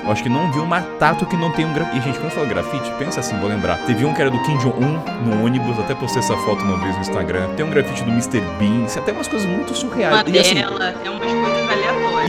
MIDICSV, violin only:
0, 0, Header, 1, 2, 480
1, 0, Start_track
1, 0, Key_signature, -3, "major"
1, 0, Tempo, 503356
1, 988, Time_signature, 4, 2, 24, 8
1, 7713, Tempo, 513699
1, 11619, End_track
2, 0, Start_track
2, 0, Title_t, "Violin"
2, 0, Program_c, 0, 40
2, 33, Note_on_c, 0, 80, 74
2, 109, Note_off_c, 0, 80, 0
2, 270, Note_on_c, 0, 82, 70
2, 493, Note_off_c, 0, 82, 0
2, 498, Note_on_c, 0, 84, 67
2, 575, Note_off_c, 0, 84, 0
2, 739, Note_on_c, 0, 79, 71
2, 816, Note_off_c, 0, 79, 0
2, 976, Note_on_c, 0, 80, 66
2, 1216, Note_off_c, 0, 80, 0
2, 1223, Note_on_c, 0, 82, 76
2, 1466, Note_on_c, 0, 79, 73
2, 1481, Note_off_c, 0, 82, 0
2, 1939, Note_on_c, 0, 77, 67
2, 1953, Note_off_c, 0, 79, 0
2, 2183, Note_on_c, 0, 75, 75
2, 2197, Note_off_c, 0, 77, 0
2, 2418, Note_off_c, 0, 75, 0
2, 2424, Note_on_c, 0, 74, 77
2, 2902, Note_on_c, 0, 75, 71
2, 2916, Note_off_c, 0, 74, 0
2, 3144, Note_on_c, 0, 77, 76
2, 3158, Note_off_c, 0, 75, 0
2, 3378, Note_off_c, 0, 77, 0
2, 3384, Note_on_c, 0, 79, 83
2, 3855, Note_off_c, 0, 79, 0
2, 3865, Note_on_c, 0, 80, 74
2, 3941, Note_off_c, 0, 80, 0
2, 4114, Note_on_c, 0, 82, 78
2, 4333, Note_off_c, 0, 82, 0
2, 4338, Note_on_c, 0, 84, 79
2, 4415, Note_off_c, 0, 84, 0
2, 4591, Note_on_c, 0, 79, 71
2, 4667, Note_off_c, 0, 79, 0
2, 4827, Note_on_c, 0, 77, 73
2, 4903, Note_off_c, 0, 77, 0
2, 5069, Note_on_c, 0, 79, 66
2, 5146, Note_off_c, 0, 79, 0
2, 5305, Note_on_c, 0, 80, 74
2, 5775, Note_off_c, 0, 80, 0
2, 5781, Note_on_c, 0, 82, 76
2, 6013, Note_on_c, 0, 84, 81
2, 6027, Note_off_c, 0, 82, 0
2, 6263, Note_off_c, 0, 84, 0
2, 6268, Note_on_c, 0, 86, 75
2, 6500, Note_on_c, 0, 82, 68
2, 6514, Note_off_c, 0, 86, 0
2, 6735, Note_off_c, 0, 82, 0
2, 6740, Note_on_c, 0, 70, 63
2, 6817, Note_off_c, 0, 70, 0
2, 6993, Note_on_c, 0, 73, 63
2, 7228, Note_off_c, 0, 73, 0
2, 7239, Note_on_c, 0, 75, 65
2, 7709, Note_off_c, 0, 75, 0
2, 7715, Note_on_c, 0, 77, 65
2, 7790, Note_off_c, 0, 77, 0
2, 7949, Note_on_c, 0, 75, 62
2, 8079, Note_on_c, 0, 74, 54
2, 8093, Note_off_c, 0, 75, 0
2, 8190, Note_on_c, 0, 72, 62
2, 8204, Note_off_c, 0, 74, 0
2, 8660, Note_on_c, 0, 75, 72
2, 8674, Note_off_c, 0, 72, 0
2, 9147, Note_on_c, 0, 74, 57
2, 9161, Note_off_c, 0, 75, 0
2, 10362, Note_off_c, 0, 74, 0
2, 10608, Note_on_c, 0, 70, 83
2, 10830, Note_off_c, 0, 70, 0
2, 10847, Note_on_c, 0, 74, 81
2, 10922, Note_off_c, 0, 74, 0
2, 11085, Note_on_c, 0, 72, 74
2, 11320, Note_on_c, 0, 70, 85
2, 11334, Note_off_c, 0, 72, 0
2, 11556, Note_off_c, 0, 70, 0
2, 11564, Note_on_c, 0, 69, 90
2, 11619, Note_off_c, 0, 69, 0
2, 11619, End_track
0, 0, End_of_file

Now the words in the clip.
Eu acho que não vi um matato que não tem um grafite. E, gente, quando eu falo grafite, pensa assim, vou lembrar. Teve um que era do Kim Jong-un no ônibus, até postei essa foto uma vez no Instagram. Tem um grafite do Mr. Bean, tem até umas coisas muito surreais. Uma e, assim, tem umas coisas aleatórias.